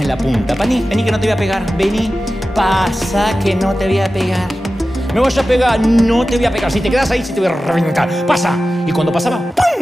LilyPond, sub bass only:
\new Staff \with { instrumentName = "Sub bass" } { \clef bass \time 4/4 \key g \dorian \tempo 4 = 101 g,,4. g,4 d,,4.~ | d,,4. g,8 g,,8 g,4 r8 | c,4. g,,4 g,,4. | r1 | }